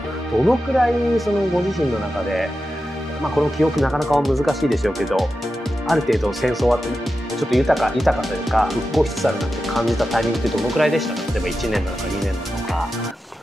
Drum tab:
CC |----------------|----------------|----------------|----------------|
HH |--o---o---o---o-|--o---o--oo---o-|xxoxxxoxxxoxxxox|xxoxxxoxxooxxxox|
SH |----------------|----------------|----------------|----------------|
CP |----------------|----------------|----------------|----------------|
SD |----------------|----------------|o---o---o---o---|o---o---o---o---|
BD |----------------|----------------|o---o---o---o---|o---o---o---o---|

CC |----------------|----------------|x---------------|
HH |xxoxxxoxxxoxxxox|xxoxxxoxxoox----|xxoxxxoxxxoxxxox|
SH |----------------|----------------|xxxxxxxxxxxxxxxx|
CP |----------------|----------------|----x-------x---|
SD |o-o-o-o-o-o-o-o-|oooooooooooo--oo|----------------|
BD |o---o---o---o---|o---o---o-------|o---o---o---o---|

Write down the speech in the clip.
どのくらいそのご自身の中で、まあ、この記憶なかなか難しいでしょうけどある程度戦争終わってちょっと豊か豊かというか復興しつつあるなって感じたタイミングってどのくらいでしたか？例えば1年なのか2年なのか。